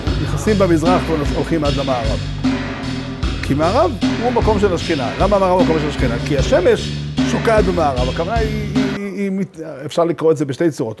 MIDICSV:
0, 0, Header, 1, 3, 480
1, 0, Start_track
1, 0, Tempo, 790202
1, 41, Time_signature, 4, 2, 24, 8
1, 5448, End_track
2, 0, Start_track
2, 0, Title_t, "Fingered electric bass"
2, 0, Program_c, 0, 33
2, 40, Note_on_c, 0, 31, 89
2, 232, Note_off_c, 0, 31, 0
2, 276, Note_on_c, 0, 31, 93
2, 470, Note_off_c, 0, 31, 0
2, 515, Note_on_c, 0, 36, 81
2, 710, Note_off_c, 0, 36, 0
2, 760, Note_on_c, 0, 34, 90
2, 953, Note_off_c, 0, 34, 0
2, 1006, Note_on_c, 0, 33, 78
2, 1196, Note_off_c, 0, 33, 0
2, 1241, Note_on_c, 0, 31, 74
2, 1625, Note_off_c, 0, 31, 0
2, 1721, Note_on_c, 0, 28, 80
2, 1913, Note_off_c, 0, 28, 0
2, 1960, Note_on_c, 0, 29, 87
2, 2152, Note_off_c, 0, 29, 0
2, 2201, Note_on_c, 0, 29, 91
2, 2393, Note_off_c, 0, 29, 0
2, 2440, Note_on_c, 0, 28, 80
2, 2632, Note_off_c, 0, 28, 0
2, 2681, Note_on_c, 0, 29, 77
2, 2873, Note_off_c, 0, 29, 0
2, 2918, Note_on_c, 0, 33, 82
2, 3111, Note_off_c, 0, 33, 0
2, 3159, Note_on_c, 0, 34, 77
2, 3352, Note_off_c, 0, 34, 0
2, 3400, Note_on_c, 0, 36, 72
2, 3592, Note_off_c, 0, 36, 0
2, 3638, Note_on_c, 0, 38, 98
2, 4023, Note_off_c, 0, 38, 0
2, 4121, Note_on_c, 0, 38, 96
2, 4313, Note_off_c, 0, 38, 0
2, 4356, Note_on_c, 0, 38, 81
2, 4550, Note_off_c, 0, 38, 0
2, 4601, Note_on_c, 0, 41, 80
2, 4793, Note_off_c, 0, 41, 0
2, 4844, Note_on_c, 0, 40, 86
2, 5035, Note_off_c, 0, 40, 0
2, 5078, Note_on_c, 0, 38, 84
2, 5448, Note_off_c, 0, 38, 0
2, 5448, End_track
3, 0, Start_track
3, 0, Title_t, "Drums"
3, 42, Note_on_c, 9, 36, 104
3, 44, Note_on_c, 9, 42, 64
3, 103, Note_off_c, 9, 36, 0
3, 105, Note_off_c, 9, 42, 0
3, 284, Note_on_c, 9, 42, 59
3, 344, Note_off_c, 9, 42, 0
3, 517, Note_on_c, 9, 42, 96
3, 524, Note_on_c, 9, 38, 113
3, 578, Note_off_c, 9, 42, 0
3, 585, Note_off_c, 9, 38, 0
3, 763, Note_on_c, 9, 36, 82
3, 768, Note_on_c, 9, 42, 57
3, 824, Note_off_c, 9, 36, 0
3, 829, Note_off_c, 9, 42, 0
3, 1000, Note_on_c, 9, 42, 82
3, 1007, Note_on_c, 9, 36, 71
3, 1061, Note_off_c, 9, 42, 0
3, 1068, Note_off_c, 9, 36, 0
3, 1126, Note_on_c, 9, 38, 34
3, 1187, Note_off_c, 9, 38, 0
3, 1241, Note_on_c, 9, 36, 80
3, 1242, Note_on_c, 9, 42, 66
3, 1302, Note_off_c, 9, 36, 0
3, 1303, Note_off_c, 9, 42, 0
3, 1479, Note_on_c, 9, 42, 68
3, 1483, Note_on_c, 9, 38, 111
3, 1540, Note_off_c, 9, 42, 0
3, 1543, Note_off_c, 9, 38, 0
3, 1718, Note_on_c, 9, 42, 59
3, 1779, Note_off_c, 9, 42, 0
3, 1959, Note_on_c, 9, 42, 69
3, 1961, Note_on_c, 9, 36, 99
3, 2020, Note_off_c, 9, 42, 0
3, 2022, Note_off_c, 9, 36, 0
3, 2203, Note_on_c, 9, 42, 54
3, 2263, Note_off_c, 9, 42, 0
3, 2438, Note_on_c, 9, 42, 90
3, 2445, Note_on_c, 9, 38, 104
3, 2498, Note_off_c, 9, 42, 0
3, 2506, Note_off_c, 9, 38, 0
3, 2683, Note_on_c, 9, 36, 85
3, 2688, Note_on_c, 9, 42, 60
3, 2744, Note_off_c, 9, 36, 0
3, 2749, Note_off_c, 9, 42, 0
3, 2916, Note_on_c, 9, 42, 85
3, 2977, Note_off_c, 9, 42, 0
3, 3042, Note_on_c, 9, 38, 33
3, 3103, Note_off_c, 9, 38, 0
3, 3157, Note_on_c, 9, 42, 60
3, 3159, Note_on_c, 9, 36, 78
3, 3218, Note_off_c, 9, 42, 0
3, 3219, Note_off_c, 9, 36, 0
3, 3395, Note_on_c, 9, 42, 78
3, 3399, Note_on_c, 9, 38, 104
3, 3456, Note_off_c, 9, 42, 0
3, 3459, Note_off_c, 9, 38, 0
3, 3637, Note_on_c, 9, 42, 59
3, 3640, Note_on_c, 9, 36, 69
3, 3697, Note_off_c, 9, 42, 0
3, 3700, Note_off_c, 9, 36, 0
3, 3759, Note_on_c, 9, 42, 45
3, 3820, Note_off_c, 9, 42, 0
3, 3876, Note_on_c, 9, 42, 67
3, 3879, Note_on_c, 9, 36, 99
3, 3937, Note_off_c, 9, 42, 0
3, 3940, Note_off_c, 9, 36, 0
3, 4120, Note_on_c, 9, 42, 64
3, 4181, Note_off_c, 9, 42, 0
3, 4355, Note_on_c, 9, 42, 85
3, 4362, Note_on_c, 9, 38, 107
3, 4416, Note_off_c, 9, 42, 0
3, 4423, Note_off_c, 9, 38, 0
3, 4601, Note_on_c, 9, 36, 83
3, 4607, Note_on_c, 9, 42, 63
3, 4662, Note_off_c, 9, 36, 0
3, 4668, Note_off_c, 9, 42, 0
3, 4837, Note_on_c, 9, 42, 77
3, 4844, Note_on_c, 9, 36, 76
3, 4898, Note_off_c, 9, 42, 0
3, 4905, Note_off_c, 9, 36, 0
3, 5078, Note_on_c, 9, 36, 84
3, 5078, Note_on_c, 9, 42, 71
3, 5139, Note_off_c, 9, 36, 0
3, 5139, Note_off_c, 9, 42, 0
3, 5316, Note_on_c, 9, 42, 77
3, 5319, Note_on_c, 9, 38, 108
3, 5376, Note_off_c, 9, 42, 0
3, 5380, Note_off_c, 9, 38, 0
3, 5448, End_track
0, 0, End_of_file